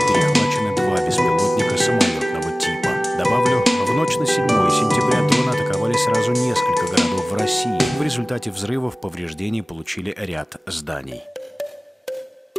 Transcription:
Already playing: C2 D3 A3 D4 F#4 A4 B4
0.01 closed hi-hat
0.08 closed hi-hat
0.14 D3 A4, closed hi-hat
0.21 closed hi-hat
0.28 closed hi-hat
0.35 B4, snare, closed hi-hat
0.56 A2 A4, closed hi-hat
0.66 D3
0.77 D2 F#4, closed hi-hat
0.97 closed hi-hat
1.08 D2
1.12 E3
1.18 E1 B3 B4, closed hi-hat
1.24 G4
1.39 E2, open hi-hat
1.59 E1 A4, closed hi-hat
1.70 closed hi-hat
1.80 E1 G4, closed hi-hat
2.01 A4, snare, closed hi-hat
2.21 G4, closed hi-hat
2.42 closed hi-hat
2.63 A4, closed hi-hat
2.83 E1 G4, closed hi-hat
3.04 closed hi-hat
3.25 E1 B4, closed hi-hat
3.45 E1 A4, closed hi-hat
3.66 G2 B4, snare, closed hi-hat
3.84 E3 B3 B4, closed hi-hat
3.90 G4
4.08 E1, closed hi-hat
4.28 D1 G4, closed hi-hat
4.39 E1
4.43 D3
4.49 D2 A3 D5, closed hi-hat
4.55 F#4
4.70 open hi-hat
4.90 D2 B4, closed hi-hat
5.01 closed hi-hat
5.11 D3 A4, closed hi-hat
5.31 B4, snare, closed hi-hat
5.52 A4, closed hi-hat
5.73 closed hi-hat
5.94 B4, closed hi-hat
6.15 A4, closed hi-hat
6.35 open hi-hat
6.56 B4, closed hi-hat
6.76 A4, closed hi-hat
6.87 closed hi-hat
6.97 B4, snare, closed hi-hat
7.18 A4, closed hi-hat
7.39 F#4, closed hi-hat
7.59 closed hi-hat
7.80 E1 E3 B3 G4, kick, snare, open hi-hat

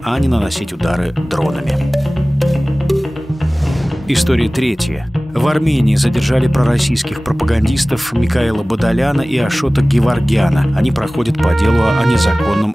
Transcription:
Already playing: D#3
0.17 D#2 F3
0.42 D#3
0.56 F#3
0.81 A#1 F3
1.17 D#3
1.42 D#3 F3
1.55 D#3
1.67 C#2
1.81 C#3
2.06 F3
2.16 C#2 F#3
2.42 F3
2.56 C#3
2.68 D#3
2.81 F3
3.05 D#3
3.16 D#3
3.29 D#3
3.41 D#2, muted clean electric guitar stroke
3.66 A#1 C#3
3.92 D#3
4.16 D#2 F3
4.41 D#3
4.54 F#3
4.79 A#1 F3
5.15 D#3
5.39 D#3 F3
5.55 D#3
5.65 C#2
5.80 C#3
6.05 F3
6.15 C#2 F#3
6.41 F3
6.55 C#3
6.66 D#3
6.79 F#3
7.05 D#3
7.16 D#3
7.29 D#3
7.41 D#2 D#3
7.66 A#1 C#3
7.91 D#3
8.16 D#2 F3
8.41 D#3
8.55 F#3
8.79 A#1 F3
9.15 D#3
9.40 D#3 F3
9.54 D#3
9.66 C#2
9.78 C#3
10.03 F3
10.15 C#2 F#3
10.40 F3
10.53 C#3
10.64 D#3
10.78 F3
11.03 D#3
11.14 D#3
11.29 D#3
11.39 D#2 D#3 A#4
11.64 C#3
11.89 C3 D#3
12.14 D#2 F3
12.39 D#3 C#5
12.54 F#3

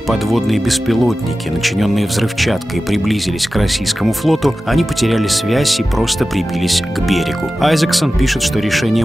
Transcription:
Already playing: E5
0.07 C2 C3 C4 G4 A4 C5
0.36 C2 C3 G4 C5
0.65 C2 C3 C5 E5
0.93 C2 C3 C5
1.21 A#1 A#2 C#4 F4 A#4 F5
1.51 A#1 A#2 A#4
1.79 A#1 A#2 A#4 C#5
2.09 A#1 A#2 A#4
2.38 E1 E2 B3 G#4 E5
2.68 E1 E2 G#4 B4
2.98 E1 E2 G#4 D5
3.27 E1 E2 G#4 B4
3.55 A1 A2 E3 A3 C4 E4 A4 C5, taiko
3.85 A1 A2 E4
4.13 A1 A2 E4 A4
4.42 A1 A2 E4
4.71 A1 A2 C4 E4 E5, taiko
4.99 A1 A2 E4
5.28 A1 A2 E4 A4
5.56 A1 A2 E4
5.85 F1 F2 F3 C4 F4 A5, taiko
6.14 F1 F2 F4
6.42 F1 F2 F4 A4 G5
6.71 F1 F2 F4
6.99 F1 F2 C4 F4 F5, taiko
7.27 F1 F2 F4
7.56 F1 F2 F4 A4 D5
7.85 F1 F2 F4
8.00 C5
8.13 D2 D3 D4 F#4 A4 D5, taiko
8.18 F#3 A3
8.43 D2 D3 F#4
8.71 D2 D3 F#4 A4

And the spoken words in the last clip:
подводные беспилотники, начиненные взрывчаткой, приблизились к российскому флоту, они потеряли связь и просто прибились к берегу. Айзексон пишет, что решение